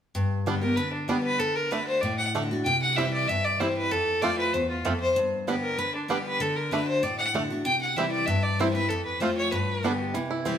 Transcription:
0.15 0.75 G2 medium
0.46 0.62 D3 medium
0.46 0.62 G3 medium
0.46 0.54 G3 medium
0.46 0.54 B3 medium
0.46 0.62 B3 medium
0.46 0.54 D4 medium
0.46 0.60 G4 medium
0.61 0.78 B3 soft
0.61 0.77 G4 soft
0.61 0.78 A#4 medium
0.76 1.07 D3 medium
0.76 0.92 B4 medium
0.93 1.10 D4 soft
1.08 1.38 D3 medium
1.08 1.39 G3 medium
1.08 1.16 G3 medium
1.08 1.39 B3 medium
1.08 1.16 B3 medium
1.08 1.16 D4 medium
1.08 1.23 G4 medium
1.08 1.39 G4 medium
1.23 1.41 B4 loud
1.40 1.70 D3 medium
1.40 1.57 A4 medium
1.56 1.73 A#4 medium
1.71 2.01 D3 medium
1.71 2.01 A3 medium
1.71 1.79 A3 medium
1.71 2.02 D4 medium
1.71 1.75 D4 medium
1.71 2.02 F#4 medium
1.71 1.86 B4 medium
1.87 2.03 C5 medium
2.01 2.62 A2 medium
2.01 2.18 D5 medium
2.18 2.28 F#5 medium
2.34 2.50 D3 medium
2.34 2.50 A3 medium
2.34 2.42 A3 medium
2.34 2.50 D4 medium
2.34 2.38 D4 medium
2.34 2.50 F#4 medium
2.51 2.66 D4 soft
2.51 2.65 F#4 medium
2.65 3.25 C3 medium
2.65 2.80 G5 medium
2.82 2.98 F#5 medium
2.97 3.27 E3 medium
2.97 3.04 G3 medium
2.97 3.27 G3 medium
2.97 3.04 C4 medium
2.97 3.27 C4 medium
2.97 3.04 E4 medium
2.97 3.27 E4 medium
2.97 3.13 E5 medium
3.13 3.30 D5 medium
3.28 3.88 G2 medium
3.28 3.46 E5 medium
3.44 3.62 D5 medium
3.60 3.89 E3 medium
3.60 3.67 G3 medium
3.60 3.90 G3 medium
3.60 3.67 C4 medium
3.60 3.90 C4 medium
3.60 3.67 E4 medium
3.60 3.90 E4 medium
3.60 3.76 C5 medium
3.77 3.93 B4 loud
3.91 4.50 F2 medium
3.91 4.24 A4 medium
4.22 4.52 F3 medium
4.22 4.52 A3 medium
4.22 4.30 A3 medium
4.22 4.52 C4 medium
4.22 4.30 C4 medium
4.22 4.53 F4 medium
4.22 4.30 F4 medium
4.22 4.38 D5 medium
4.38 4.55 B4 medium
4.53 4.83 E2 medium
4.53 4.69 C5 medium
4.70 4.86 F4 medium
4.85 5.14 F2 medium
4.85 4.92 A3 medium
4.85 4.92 C4 medium
4.85 4.92 F4 medium
4.85 5.00 A4 medium
5.00 5.15 C5 loud
5.16 5.75 G2 medium
5.47 5.77 D3 medium
5.47 5.54 G3 medium
5.47 5.77 G3 medium
5.47 5.55 B3 medium
5.47 5.77 B3 medium
5.47 5.55 D4 medium
5.47 5.77 G4 medium
5.63 5.80 A#4 medium
5.78 6.07 D3 medium
5.78 5.94 B4 loud
5.95 6.12 D4 soft
6.08 6.39 D3 medium
6.08 6.39 G3 medium
6.08 6.17 G3 medium
6.08 6.39 B3 medium
6.08 6.17 B3 medium
6.08 6.17 D4 medium
6.08 6.39 G4 medium
6.08 6.26 G4 medium
6.27 6.43 B4 loud
6.40 6.70 D3 medium
6.40 6.58 A4 medium
6.56 6.74 A#4 medium
6.71 7.01 D3 medium
6.71 7.02 A3 medium
6.71 6.79 A3 medium
6.71 7.02 D4 medium
6.71 6.75 D4 medium
6.71 7.02 F#4 medium
6.71 6.87 B4 medium
6.88 7.04 C5 medium
7.03 7.62 A2 medium
7.03 7.18 D5 medium
7.18 7.28 F#5 loud
7.34 7.49 D3 medium
7.34 7.50 A3 medium
7.34 7.42 A3 medium
7.34 7.50 D4 medium
7.34 7.38 D4 medium
7.34 7.49 F#4 medium
7.50 7.66 D4 medium
7.50 7.65 F#4 medium
7.65 8.25 C3 medium
7.65 7.80 G5 medium
7.81 7.98 F#5 medium
7.96 8.26 E3 medium
7.96 8.27 G3 medium
7.96 8.04 G3 medium
7.96 8.27 C4 medium
7.96 8.05 C4 medium
7.96 8.27 E4 medium
7.96 8.05 E4 medium
7.96 8.11 E5 medium
8.12 8.28 D5 medium
8.26 8.87 G2 medium
8.26 8.45 E5 medium
8.43 8.61 D5 medium
8.59 8.74 E3 medium
8.59 8.75 G3 medium
8.59 8.67 G3 medium
8.59 8.75 C4 medium
8.59 8.67 C4 medium
8.59 8.74 E4 medium
8.59 8.67 E4 medium
8.59 8.73 C5 medium
8.74 8.90 C4 soft
8.74 8.90 E4 medium
8.74 8.91 B4 loud
8.89 9.50 F2 medium
8.89 9.05 A4 medium
9.05 9.22 B4 medium
9.20 9.51 F3 medium
9.20 9.51 A3 medium
9.20 9.29 A3 medium
9.20 9.51 C4 medium
9.20 9.29 C4 medium
9.20 9.52 F4 medium
9.20 9.29 F4 medium
9.20 9.37 C5 medium
9.37 9.52 C#5 loud
9.52 10.12 G2 medium
9.52 10.04 B4 medium
9.83 10.13 D3 medium
9.83 10.14 G3 medium
9.83 9.91 G3 medium
9.83 10.14 B3 medium
9.83 9.92 B3 medium
9.83 9.92 D4 medium
9.83 10.14 G4 medium
10.14 10.58 C3 medium
10.14 10.58 E3 medium
10.31 10.58 E4 medium
10.45 10.58 E3 medium
10.45 10.58 G3 medium
10.45 10.58 C4 medium
10.45 10.58 E4 medium

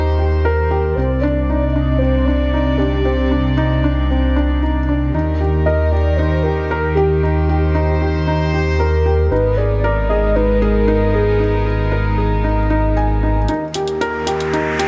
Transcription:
0.00 0.94 D#2 medium
0.00 0.93 D#3 medium
0.00 0.99 D#4 medium
0.00 0.19 G4 medium
0.00 0.93 G4 medium
0.00 0.45 A#4 medium
0.00 0.95 C5 medium
0.19 0.43 G4 medium
0.44 0.96 A#4 medium
0.44 0.70 A#4 medium
0.71 0.96 G4 medium
0.95 5.12 C2 medium
0.95 5.10 C3 medium
0.95 1.22 C4 medium
0.95 5.11 C4 medium
0.95 1.23 C5 loud
0.95 5.11 D5 medium
1.21 1.48 D4 medium
1.21 1.74 D5 loud
1.50 1.64 D#4 medium
1.72 2.00 D4 medium
1.72 1.98 D#5 medium
1.99 2.26 C4 medium
1.99 2.27 C5 medium
2.25 2.52 D4 medium
2.25 2.79 D5 medium
2.53 2.78 D#4 medium
2.78 3.04 D4 medium
2.78 3.31 G4 medium
3.05 3.20 C4 medium
3.31 3.56 D4 medium
3.57 3.82 D#4 medium
3.84 4.09 D4 medium
4.10 4.35 C4 medium
4.36 4.61 D4 medium
4.62 4.77 D#4 medium
4.89 5.13 D4 medium
5.14 9.29 D#2 medium
5.14 9.28 D#3 medium
5.14 5.39 D#4 medium
5.14 9.28 G4 medium
5.14 7.21 A#4 medium
5.41 5.65 G4 medium
5.66 5.91 A#4 medium
5.66 5.93 D#5 medium
5.92 6.17 G4 medium
5.92 6.18 D5 medium
6.17 6.34 D#4 medium
6.17 6.44 C5 loud
6.43 6.70 G4 medium
6.43 6.97 A#4 medium
6.71 6.96 A#4 medium
6.95 8.00 G4 medium
6.95 7.22 G4 medium
7.23 7.48 D#4 medium
7.23 9.29 C5 medium
7.49 7.74 G4 medium
7.75 8.00 D#4 medium
8.02 8.26 G4 medium
8.27 8.52 D#4 medium
8.53 8.78 G4 medium
8.79 9.28 A#4 medium
8.79 9.04 A#4 medium
9.06 9.30 G4 medium
9.31 13.46 G#1 medium
9.31 13.45 G#3 medium
9.31 13.45 B3 medium
9.31 9.46 D#4 medium
9.31 13.46 D#4 medium
9.31 13.45 A#4 medium
9.31 9.58 B4 medium
9.57 9.83 G#4 medium
9.57 10.09 D5 loud
9.84 10.09 A#4 medium
10.09 10.35 G#4 medium
10.09 10.37 D#5 loud
10.36 10.61 D#4 medium
10.36 10.64 B4 medium
10.62 10.87 G#4 medium
10.62 11.16 A#4 medium
10.88 11.13 D#4 medium
11.14 11.39 G#4 medium
11.14 11.67 G#4 medium
11.40 11.65 D#4 medium
11.66 11.91 G#4 medium
11.92 12.17 A#4 medium
12.18 12.43 G#4 medium
12.44 12.59 D#4 medium
12.70 12.95 D#4 medium
12.97 13.22 G#5 medium
13.23 13.38 D#4 medium
13.48 14.88 D#2 medium
13.48 14.88 D#3 medium
13.48 13.64 D#4 medium
13.48 14.88 G4 medium
13.48 14.88 A#4 medium
13.48 closed hi-hat soft
13.48 riser medium
13.74 14.00 G4 medium
13.74 closed hi-hat medium
13.88 closed hi-hat soft
14.01 14.26 A#4 medium
14.01 closed hi-hat soft
14.27 14.52 G4 medium
14.27 closed hi-hat medium
14.40 closed hi-hat soft
14.53 14.78 D#4 medium
14.53 closed hi-hat soft
14.79 14.88 G4 medium
14.79 closed hi-hat medium

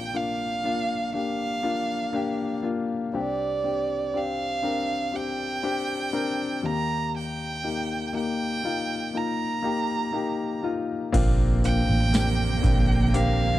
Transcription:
0.00 3.10 A#1 soft
0.00 3.11 A#2 soft
0.00 0.14 A#3 medium
0.00 0.14 D4 medium
0.00 0.15 F4 medium
0.00 1.15 G4 medium
0.00 0.17 G5 medium
0.14 0.62 A#3 medium
0.14 0.62 D4 medium
0.14 0.62 F4 medium
0.14 1.15 F5 medium
0.64 1.12 A#3 medium
0.64 1.12 D4 medium
0.64 1.12 F4 medium
1.14 1.61 A#3 medium
1.14 1.62 D4 soft
1.14 1.62 G4 medium
1.14 2.61 F5 medium
1.63 2.11 A#3 medium
1.63 2.11 D4 medium
1.63 2.12 F4 medium
2.13 2.61 A#3 medium
2.13 2.62 D4 medium
2.13 2.62 G4 medium
2.63 3.11 A#3 medium
2.63 3.11 D4 medium
2.63 3.12 F4 medium
3.13 6.60 C2 soft
3.13 6.60 C3 soft
3.13 3.61 C4 medium
3.13 3.62 D4 medium
3.13 3.62 G4 medium
3.13 4.18 D5 medium
3.64 4.12 C4 soft
3.64 4.12 D4 soft
3.64 4.12 G4 medium
4.14 4.61 C4 medium
4.14 4.62 D4 soft
4.14 4.62 G4 medium
4.14 5.17 F5 medium
4.62 5.11 C4 medium
4.62 5.11 D4 medium
4.62 5.12 A#4 medium
5.12 5.61 C4 medium
5.12 5.61 D4 soft
5.12 5.62 G4 medium
5.12 6.67 G5 medium
5.63 6.11 C4 medium
5.63 6.11 D4 medium
5.63 6.12 G4 medium
6.13 6.61 C4 medium
6.13 6.61 D4 medium
6.13 6.62 A#4 medium
6.63 10.60 D#2 soft
6.63 10.60 D#3 soft
6.63 7.59 A#3 medium
6.63 7.59 D#4 soft
6.63 7.59 G4 medium
6.63 7.15 A#5 medium
7.17 8.12 G5 medium
7.64 8.12 A#3 soft
7.64 8.12 D#4 soft
7.64 8.12 G4 soft
8.13 8.61 A#3 medium
8.13 8.61 D#4 medium
8.13 8.62 G4 medium
8.13 9.18 G5 medium
8.64 9.12 A#3 medium
8.64 9.12 D#4 medium
8.64 9.12 F4 medium
9.14 9.61 A#3 soft
9.14 9.62 D#4 soft
9.14 9.62 F4 medium
9.14 10.65 A#5 medium
9.62 10.11 A#3 medium
9.62 10.12 D#4 medium
9.62 10.12 G4 medium
10.13 10.61 A#3 medium
10.13 10.61 D#4 medium
10.13 10.62 G4 medium
10.63 11.11 A#3 medium
10.63 11.11 D#4 medium
10.63 11.12 F4 medium
11.12 11.85 A#1 medium
11.12 13.58 F2 medium
11.12 12.60 C3 medium
11.12 13.58 D3 medium
11.12 11.61 A#3 loud
11.12 13.58 A#3 medium
11.12 11.61 C4 loud
11.12 11.61 D4 medium
11.12 11.61 F4 loud
11.12 kick loud
11.12 open hi-hat medium
11.12 crash medium
11.63 12.11 A#3 medium
11.63 12.11 C4 medium
11.63 12.11 D4 medium
11.63 12.12 F4 medium
11.63 13.17 G5 loud
11.63 open hi-hat medium
11.89 12.60 A1 medium
12.13 12.61 A#3 medium
12.13 12.61 C4 medium
12.13 12.62 D4 medium
12.13 12.62 G4 medium
12.13 snare medium
12.13 open hi-hat medium
12.13 tambourine medium
12.62 13.58 A#1 loud
12.62 13.11 A#3 medium
12.62 13.11 C4 medium
12.62 13.11 D4 medium
12.62 13.11 G4 medium
12.62 kick medium
12.62 open hi-hat medium
13.14 13.58 A#3 medium
13.14 13.58 C4 medium
13.14 13.58 D4 medium
13.14 13.58 G4 loud
13.14 13.58 F5 loud
13.14 open hi-hat loud

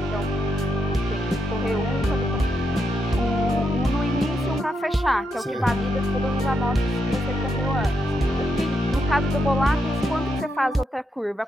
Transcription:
0.00 0.91 G1 medium
0.00 0.93 G2 medium
0.00 0.94 D3 medium
0.00 0.94 G3 medium
0.00 0.25 F4 loud
0.22 0.56 G4 medium
0.22 closed hi-hat medium
0.58 1.70 G4 medium
0.58 closed hi-hat medium
0.94 1.29 A#1 medium
0.94 1.30 A#2 medium
0.94 1.30 F3 medium
0.94 1.30 A#3 medium
0.94 kick medium
0.94 closed hi-hat medium
1.30 2.00 G1 medium
1.30 2.01 G2 medium
1.30 2.02 D3 medium
1.30 2.03 G3 loud
1.30 snare loud
1.30 closed hi-hat medium
1.67 2.05 A#4 medium
1.67 closed hi-hat medium
2.03 2.37 G1 medium
2.03 2.38 G2 medium
2.03 2.39 D3 medium
2.03 2.39 G3 medium
2.03 2.39 G4 loud
2.03 kick loud
2.03 closed hi-hat medium
2.40 2.74 F1 medium
2.40 2.75 F2 medium
2.40 2.75 C3 medium
2.40 2.76 F3 medium
2.40 3.15 G4 loud
2.40 kick medium
2.40 closed hi-hat medium
2.76 3.10 A#1 medium
2.76 3.12 A#2 medium
2.76 3.12 F3 medium
2.76 3.12 A#3 medium
2.76 snare medium
2.76 closed hi-hat medium
3.13 3.81 G1 loud
3.13 3.84 G2 medium
3.13 3.84 D3 medium
3.13 3.85 G3 loud
3.13 3.50 F4 medium
3.13 kick medium
3.13 closed hi-hat medium
3.49 3.86 D#4 medium
3.49 closed hi-hat medium
3.85 4.19 A#1 medium
3.85 4.20 A#2 medium
3.85 4.21 F3 medium
3.85 4.21 A#3 medium
3.85 4.61 D4 loud
3.85 kick medium
3.85 closed hi-hat medium
4.21 4.55 C2 medium
4.21 4.56 C3 loud
4.21 4.57 G3 loud
4.21 4.57 C4 medium
4.21 snare loud
4.21 closed hi-hat medium
4.57 5.33 F4 medium
4.57 closed hi-hat medium
4.94 kick loud
4.94 closed hi-hat medium
5.31 6.01 G4 medium
5.31 closed hi-hat medium
5.67 6.71 G1 medium
5.67 6.74 G2 medium
5.67 6.74 D3 medium
5.67 6.75 G3 loud
5.67 snare loud
5.67 closed hi-hat medium
6.02 6.40 G4 medium
6.02 closed hi-hat medium
6.39 7.47 A#4 medium
6.39 closed hi-hat medium
6.75 7.09 A#1 medium
6.75 7.10 A#2 medium
6.75 7.11 F3 medium
6.75 7.11 A#3 medium
6.75 kick medium
6.75 closed hi-hat medium
7.12 7.80 G1 medium
7.12 7.83 G2 medium
7.12 7.83 D3 medium
7.12 7.84 G3 medium
7.12 snare loud
7.12 closed hi-hat medium
7.48 7.85 A#4 medium
7.48 closed hi-hat medium
7.84 8.18 G1 medium
7.84 8.19 G2 medium
7.84 8.20 D3 medium
7.84 8.20 G3 loud
7.84 8.20 G4 medium
7.84 kick loud
7.84 closed hi-hat medium
8.21 8.55 F1 medium
8.21 8.56 F2 medium
8.21 8.56 C3 medium
8.21 8.57 F3 medium
8.21 8.96 G4 medium
8.21 kick medium
8.21 closed hi-hat medium
8.57 8.90 A#1 medium
8.57 8.92 A#2 medium
8.57 8.93 F3 medium
8.57 8.93 A#3 medium
8.57 snare loud
8.57 closed hi-hat medium
8.93 9.62 G1 medium
8.93 9.64 G2 medium
8.93 9.65 D3 medium
8.93 9.65 G3 loud
8.93 9.31 F4 medium
8.93 kick medium
8.93 closed hi-hat medium
9.30 9.64 D#4 medium
9.30 closed hi-hat medium
9.66 10.00 A#1 medium
9.66 10.01 A#2 medium
9.66 10.02 F3 medium
9.66 10.02 A#3 loud
9.66 10.35 D4 medium
9.66 kick medium
9.66 closed hi-hat soft
10.02 10.36 C2 medium
10.02 10.37 C3 medium
10.02 10.38 G3 medium
10.02 10.38 C4 loud
10.02 snare loud
10.02 closed hi-hat medium
10.38 10.83 D4 medium
10.38 closed hi-hat medium
10.75 kick loud
10.75 closed hi-hat medium

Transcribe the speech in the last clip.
Então, tem que correr um quando um, um no início e um para fechar, que é Sim. o que valida todas as amostras que você correu antes. O que, no caso do voláteis, quando que você faz outra curva?